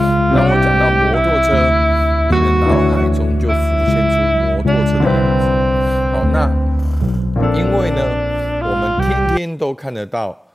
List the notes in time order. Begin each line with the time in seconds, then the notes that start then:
Already playing: C#2 C4 D4 F4 B4 E5
0.30 C3 C4 D4
0.35 C2 E4 G4 D5
1.14 E4
1.53 D2
2.30 D#2 F#4
2.65 E3 D4 E4
2.69 D2 F#4 C#5
3.49 E4
3.87 C#2
4.66 C#2 D4
5.00 D3 C4 D4
5.05 C2 C4 E4 B4
6.23 D2
7.02 B1
7.36 A#2 A#3 C4
7.41 A#1 D4 A4
8.61 F4
8.98 C2 G4